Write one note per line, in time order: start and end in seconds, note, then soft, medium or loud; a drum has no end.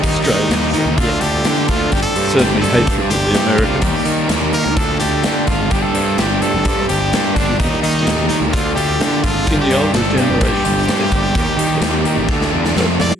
0.01 0.14 D#2 medium
0.01 0.49 D#3 medium
0.01 0.27 G3 medium
0.01 0.49 A#3 medium
0.01 0.23 D#4 medium
0.01 0.26 G4 medium
0.01 0.25 A#4 medium
0.01 kick medium
0.01 closed hi-hat medium
0.24 0.48 D#3 medium
0.24 0.69 D#4 medium
0.24 0.50 G4 medium
0.24 0.50 A#4 medium
0.24 closed hi-hat medium
0.28 0.49 G3 medium
0.49 0.72 D#2 medium
0.49 0.96 D#3 medium
0.49 0.75 G3 medium
0.49 0.96 A#3 medium
0.49 0.74 G4 medium
0.49 0.72 A#4 medium
0.49 snare medium
0.49 closed hi-hat medium
0.72 0.87 D#3 medium
0.72 0.97 G3 medium
0.72 0.98 D#4 medium
0.72 0.97 G4 medium
0.72 0.96 A#4 medium
0.72 closed hi-hat soft
0.85 0.97 D#2 medium
0.97 1.20 D2 medium
0.97 1.21 D3 medium
0.97 1.20 D4 medium
0.97 1.22 F4 medium
0.97 1.20 F4 medium
0.97 1.19 A4 medium
0.97 kick loud
0.97 closed hi-hat medium
1.20 1.43 D2 medium
1.20 1.43 D3 medium
1.20 1.44 D4 medium
1.20 1.44 F4 medium
1.20 1.69 G4 medium
1.20 1.45 A4 medium
1.20 closed hi-hat medium
1.44 1.91 D3 medium
1.44 1.67 D3 medium
1.44 1.69 D4 medium
1.44 1.68 F4 medium
1.44 1.67 A4 medium
1.44 snare loud
1.44 closed hi-hat medium
1.68 1.91 D2 medium
1.68 1.90 D4 medium
1.68 1.91 F4 medium
1.68 1.94 F4 medium
1.68 1.91 A4 medium
1.68 kick medium
1.68 closed hi-hat medium
1.91 2.04 G1 medium
1.91 2.38 G3 medium
1.91 2.16 D4 medium
1.91 2.15 G4 medium
1.91 2.02 G4 medium
1.91 2.14 C5 medium
1.91 kick medium
1.91 closed hi-hat medium
2.02 2.36 A4 medium
2.15 2.38 G2 medium
2.15 2.38 D4 medium
2.15 2.39 G4 medium
2.15 2.39 C5 medium
2.15 closed hi-hat medium
2.36 2.62 G1 medium
2.36 2.84 G3 medium
2.36 2.63 D4 medium
2.36 2.60 G4 medium
2.36 2.62 G4 medium
2.36 snare medium
2.36 closed hi-hat medium
2.40 2.61 C5 medium
2.61 2.77 G2 medium
2.61 2.85 D4 soft
2.61 2.86 G4 medium
2.61 2.96 A4 medium
2.61 2.87 C5 medium
2.61 closed hi-hat medium
2.75 2.86 G1 medium
2.85 3.09 G2 medium
2.85 3.10 G3 medium
2.85 3.10 D4 medium
2.85 3.09 G4 medium
2.85 3.09 C5 medium
2.85 kick medium
2.85 closed hi-hat medium
3.10 3.33 G1 medium
3.10 3.32 G3 medium
3.10 3.32 D4 medium
3.10 3.60 G4 medium
3.10 3.33 G4 medium
3.10 3.33 C5 medium
3.10 closed hi-hat medium
3.33 3.57 G2 medium
3.33 3.80 G3 medium
3.33 3.57 D4 medium
3.33 3.57 G4 medium
3.33 3.56 C5 medium
3.33 snare medium
3.33 closed hi-hat medium
3.57 3.81 C2 medium
3.57 3.81 D4 medium
3.57 3.83 F4 medium
3.57 3.80 G4 medium
3.57 3.80 C5 medium
3.57 kick medium
3.57 closed hi-hat medium
3.81 3.93 D#2 medium
3.81 4.27 D#3 medium
3.81 4.05 G3 medium
3.81 4.27 A#3 medium
3.81 4.05 G4 medium
3.81 4.04 G4 medium
3.81 4.03 A#4 medium
3.81 kick medium
3.81 closed hi-hat medium
4.04 4.28 D#3 medium
4.04 4.28 G3 medium
4.04 4.28 G4 medium
4.04 4.29 A#4 medium
4.04 closed hi-hat medium
4.28 4.51 D#2 medium
4.28 4.75 D#3 medium
4.28 4.53 G3 medium
4.28 4.75 A#3 medium
4.28 4.52 G4 medium
4.28 4.51 A#4 loud
4.28 snare medium
4.28 closed hi-hat medium
4.52 4.67 D#3 medium
4.52 4.76 G3 medium
4.52 4.75 G4 medium
4.52 4.75 A#4 medium
4.52 4.78 A#4 medium
4.52 closed hi-hat soft
4.65 4.76 D#2 medium
4.76 4.99 D2 medium
4.76 5.01 D3 medium
4.76 5.00 D4 medium
4.76 5.00 F4 medium
4.76 4.99 A4 medium
4.76 kick loud
4.76 closed hi-hat medium
4.99 5.23 D2 medium
4.99 5.23 D3 medium
4.99 5.23 D4 medium
4.99 5.24 F4 medium
4.99 5.48 G4 medium
4.99 5.24 A4 medium
4.99 closed hi-hat medium
5.24 5.70 D3 medium
5.24 5.46 D3 medium
5.24 5.47 D4 medium
5.24 5.47 F4 medium
5.24 5.45 A4 medium
5.24 snare loud
5.24 closed hi-hat medium
5.47 5.70 G#1 medium
5.47 5.70 D4 soft
5.47 5.73 F4 medium
5.47 5.70 F4 medium
5.47 5.69 A4 medium
5.47 kick medium
5.47 closed hi-hat medium
5.70 5.82 G1 medium
5.70 6.17 G3 medium
5.70 5.94 D4 medium
5.70 5.94 G4 medium
5.70 5.84 G4 medium
5.70 5.93 C5 medium
5.70 kick medium
5.70 closed hi-hat medium
5.82 6.20 A4 medium
5.94 6.16 G2 medium
5.94 6.17 D4 medium
5.94 6.18 G4 medium
5.94 6.18 C5 medium
5.94 closed hi-hat medium
6.18 6.40 G1 medium
6.18 6.64 G3 medium
6.18 6.42 D4 medium
6.18 6.43 G4 medium
6.18 6.41 G4 medium
6.18 6.40 C5 medium
6.18 snare loud
6.18 closed hi-hat medium
6.41 6.55 G2 medium
6.41 6.65 D4 medium
6.41 6.66 G4 medium
6.41 6.88 A4 medium
6.41 6.66 C5 medium
6.41 closed hi-hat medium
6.54 6.64 G1 medium
6.65 6.87 G2 medium
6.65 6.90 G3 medium
6.65 6.89 D4 medium
6.65 6.89 G4 medium
6.65 6.88 C5 medium
6.65 kick medium
6.65 closed hi-hat medium
6.88 7.11 G1 medium
6.88 7.12 G3 medium
6.88 7.12 D4 medium
6.88 7.37 G4 medium
6.88 7.13 G4 medium
6.88 7.14 C5 medium
6.88 closed hi-hat medium
7.13 7.35 G2 medium
7.13 7.58 G3 medium
7.13 7.37 D4 medium
7.13 7.36 G4 medium
7.13 7.35 C5 medium
7.13 snare medium
7.13 closed hi-hat medium
7.35 7.58 G1 medium
7.35 7.58 D4 medium
7.35 7.59 D4 medium
7.35 7.59 G4 medium
7.35 7.58 C5 medium
7.35 kick medium
7.35 closed hi-hat medium
7.59 7.71 D#2 medium
7.59 8.05 D#3 medium
7.59 7.83 G3 medium
7.59 8.05 A#3 medium
7.59 7.81 D#4 medium
7.59 7.82 G4 medium
7.59 7.81 A#4 medium
7.59 kick medium
7.59 closed hi-hat medium
7.82 8.05 D#3 medium
7.82 8.06 G3 soft
7.82 8.26 D#4 medium
7.82 8.06 G4 medium
7.82 8.06 A#4 medium
7.82 closed hi-hat medium
8.06 8.29 D#2 medium
8.06 8.52 D#3 medium
8.06 8.29 G3 medium
8.06 8.51 A#3 medium
8.06 8.29 G4 medium
8.06 8.28 A#4 medium
8.06 snare medium
8.06 closed hi-hat medium
8.28 8.43 D#3 medium
8.28 8.52 G3 soft
8.28 8.39 D#4 medium
8.28 8.52 G4 medium
8.28 8.51 A#4 medium
8.28 closed hi-hat medium
8.41 8.52 D#2 medium
8.52 8.75 D2 medium
8.52 8.77 D3 medium
8.52 8.77 D4 medium
8.52 8.74 F4 medium
8.52 8.76 F4 medium
8.52 8.75 A4 medium
8.52 kick loud
8.52 closed hi-hat medium
8.75 8.98 D2 medium
8.75 8.99 D3 soft
8.75 9.00 D4 medium
8.75 9.01 F4 medium
8.75 9.25 G4 medium
8.75 9.01 A4 medium
8.75 closed hi-hat medium
9.00 9.22 D3 medium
9.00 9.46 D3 medium
9.00 9.24 D4 medium
9.00 9.23 F4 medium
9.00 9.22 A4 medium
9.00 snare medium
9.00 closed hi-hat medium
9.23 9.46 G#1 medium
9.23 9.46 D4 medium
9.23 9.59 F4 medium
9.23 9.46 F4 medium
9.23 9.46 A4 medium
9.23 kick medium
9.23 closed hi-hat medium
9.47 9.58 G1 medium
9.47 9.92 G3 medium
9.47 9.71 D4 medium
9.47 9.70 G4 medium
9.47 9.69 C5 medium
9.47 kick medium
9.47 closed hi-hat medium
9.60 9.92 G4 medium
9.70 9.92 G2 medium
9.70 9.93 D4 medium
9.70 9.93 G4 medium
9.70 9.94 C5 medium
9.70 closed hi-hat medium
9.93 10.16 G1 medium
9.93 10.39 G3 medium
9.93 10.18 D4 medium
9.93 10.17 G4 medium
9.93 10.19 A4 medium
9.93 10.16 C5 loud
9.93 snare loud
9.93 closed hi-hat medium
10.17 10.30 G2 medium
10.17 10.40 D4 medium
10.17 10.40 G4 medium
10.17 10.41 G4 medium
10.17 10.42 C5 medium
10.17 closed hi-hat soft
10.29 10.40 G1 medium
10.41 10.63 G2 loud
10.41 10.65 G3 medium
10.41 10.64 D4 medium
10.41 12.71 G4 medium
10.41 10.64 G4 medium
10.41 10.63 C5 medium
10.41 kick medium
10.41 closed hi-hat medium
10.64 10.86 G1 medium
10.64 10.86 G3 medium
10.64 10.87 D4 medium
10.64 10.88 G4 medium
10.64 10.88 C5 medium
10.64 closed hi-hat medium
10.87 11.09 G2 medium
10.87 11.33 G3 medium
10.87 11.12 D4 medium
10.87 11.11 G4 medium
10.87 11.09 C5 medium
10.87 snare loud
10.87 closed hi-hat medium
11.11 11.33 G1 medium
11.11 11.34 D4 medium
11.11 11.34 G4 medium
11.11 11.33 C5 medium
11.11 kick medium
11.11 closed hi-hat medium
11.35 11.46 D#2 medium
11.35 11.80 D#3 medium
11.35 11.58 G3 medium
11.35 11.81 A#3 medium
11.35 11.58 G4 medium
11.35 11.57 A#4 medium
11.35 kick medium
11.35 closed hi-hat medium
11.57 11.79 D#3 medium
11.57 11.82 G3 medium
11.57 11.82 G4 medium
11.57 11.82 A#4 medium
11.57 closed hi-hat medium
11.81 12.03 D#2 medium
11.81 12.27 D#3 medium
11.81 12.06 G3 medium
11.81 12.27 A#3 medium
11.81 12.05 G4 loud
11.81 12.04 A#4 medium
11.81 snare medium
11.81 closed hi-hat medium
12.04 12.18 D#3 medium
12.04 12.28 G3 medium
12.04 12.28 G4 medium
12.04 12.27 A#4 medium
12.04 closed hi-hat soft
12.17 12.28 A1 medium
12.29 12.50 D2 medium
12.29 12.53 D3 medium
12.29 12.52 D4 medium
12.29 12.51 F4 medium
12.29 12.50 A4 medium
12.29 kick loud
12.29 snare medium
12.41 snare medium
12.51 12.74 E2 medium
12.51 12.75 D3 medium
12.51 12.74 D4 medium
12.51 12.74 F4 medium
12.51 12.74 A4 medium
12.65 snare medium
12.76 12.97 F2 medium
12.76 13.15 F3 medium
12.76 13.15 A3 medium
12.76 12.99 C4 medium
12.76 12.98 F4 medium
12.76 12.97 A4 medium
12.76 snare medium
12.98 13.15 F2 medium
12.98 13.15 C4 medium
12.98 13.15 F4 medium
12.98 13.15 A4 medium
12.98 13.15 D5 loud
12.98 snare medium
13.11 snare medium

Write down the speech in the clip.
Australians there Yeah. certainly hatred of the Americans. Um, Do you think it still is? in the older generations, definitely, definitely. But